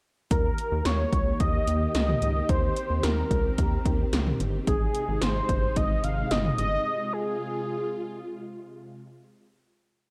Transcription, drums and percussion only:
0.31 kick loud
0.31 closed hi-hat medium
0.58 closed hi-hat medium
0.85 snare loud
0.85 closed hi-hat medium
1.13 kick medium
1.13 closed hi-hat medium
1.40 kick medium
1.40 closed hi-hat medium
1.67 closed hi-hat medium
1.95 snare loud
1.95 closed hi-hat medium
2.08 mid tom medium
2.22 closed hi-hat medium
2.49 kick loud
2.49 closed hi-hat medium
2.76 closed hi-hat medium
3.03 snare loud
3.03 closed hi-hat medium
3.31 kick medium
3.31 closed hi-hat medium
3.58 kick medium
3.58 closed hi-hat medium
3.85 kick medium
3.85 closed hi-hat medium
4.13 snare loud
4.13 closed hi-hat medium
4.27 mid tom medium
4.40 closed hi-hat medium
4.67 kick loud
4.67 closed hi-hat medium
4.95 closed hi-hat medium
5.22 snare loud
5.22 closed hi-hat medium
5.49 kick medium
5.49 closed hi-hat medium
5.76 kick medium
5.76 closed hi-hat medium
6.04 closed hi-hat medium
6.31 snare loud
6.31 closed hi-hat medium
6.45 mid tom medium
6.58 closed hi-hat medium

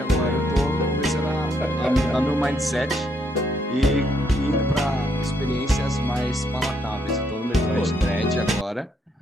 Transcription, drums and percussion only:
0.09 kick medium
0.09 closed hi-hat medium
0.56 kick medium
0.56 closed hi-hat soft
1.03 cross-stick medium
1.03 closed hi-hat medium
1.50 closed hi-hat soft
1.96 kick medium
1.96 closed hi-hat medium
2.43 closed hi-hat soft
2.90 cross-stick medium
2.90 closed hi-hat medium
3.36 closed hi-hat soft
3.83 kick medium
3.83 closed hi-hat medium
4.30 kick medium
4.30 closed hi-hat soft
4.76 cross-stick medium
4.76 closed hi-hat medium
5.23 closed hi-hat soft
5.69 kick medium
5.69 closed hi-hat medium
6.16 closed hi-hat soft
6.61 cross-stick medium
6.61 closed hi-hat medium
7.08 closed hi-hat soft
7.54 kick medium
7.54 closed hi-hat medium
8.00 kick medium
8.00 closed hi-hat soft
8.47 snare medium
8.47 closed hi-hat medium

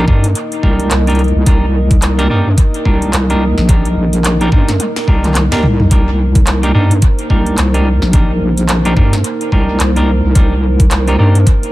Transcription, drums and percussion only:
0.08 kick loud
0.24 closed hi-hat medium
0.35 closed hi-hat medium
0.52 closed hi-hat soft
0.63 kick medium
0.80 closed hi-hat soft
0.91 clap loud
0.91 closed hi-hat medium
1.07 closed hi-hat soft
1.10 closed hi-hat soft
1.15 closed hi-hat soft
1.19 closed hi-hat soft
1.24 closed hi-hat soft
1.28 closed hi-hat soft
1.46 kick loud
1.46 closed hi-hat medium
1.91 kick loud
1.91 closed hi-hat medium
2.02 clap loud
2.02 closed hi-hat medium
2.19 closed hi-hat soft
2.58 kick loud
2.58 closed hi-hat medium
2.74 closed hi-hat soft
2.85 kick medium
3.02 closed hi-hat soft
3.13 clap loud
3.13 closed hi-hat medium
3.30 closed hi-hat soft
3.58 snare medium
3.69 kick loud
3.69 closed hi-hat medium
3.85 closed hi-hat soft
4.13 closed hi-hat medium
4.24 clap loud
4.24 closed hi-hat medium
4.41 closed hi-hat soft
4.52 kick loud
4.68 snare medium
4.68 closed hi-hat medium
4.80 closed hi-hat medium
4.80 high tom medium
4.96 snare medium
4.96 closed hi-hat soft
5.08 kick medium
5.24 clap soft
5.24 closed hi-hat soft
5.24 mid tom medium
5.26 clap soft
5.32 clap soft
5.35 clap loud
5.35 closed hi-hat medium
5.35 mid tom medium
5.52 snare medium
5.52 closed hi-hat soft
5.63 mid tom loud
5.80 mid tom medium
5.91 kick loud
5.91 closed hi-hat medium
6.35 kick loud
6.35 closed hi-hat medium
6.47 clap loud
6.47 closed hi-hat medium
6.63 closed hi-hat soft
6.91 closed hi-hat medium
7.02 kick loud
7.02 closed hi-hat medium
7.19 closed hi-hat soft
7.30 kick medium
7.46 closed hi-hat soft
7.58 clap loud
7.58 closed hi-hat medium
7.74 closed hi-hat soft
8.02 snare medium
8.13 kick loud
8.13 closed hi-hat medium
8.57 closed hi-hat medium
8.69 clap loud
8.69 closed hi-hat medium
8.85 closed hi-hat soft
8.97 kick loud
9.13 snare medium
9.13 closed hi-hat medium
9.24 closed hi-hat medium
9.41 closed hi-hat soft
9.52 kick medium
9.80 clap loud
9.80 closed hi-hat medium
9.96 closed hi-hat soft
10.35 kick loud
10.35 closed hi-hat medium
10.80 kick loud
10.80 closed hi-hat medium
10.91 clap loud
10.91 closed hi-hat medium
11.08 closed hi-hat soft
11.35 closed hi-hat medium
11.47 kick loud
11.47 closed hi-hat medium
11.63 closed hi-hat soft

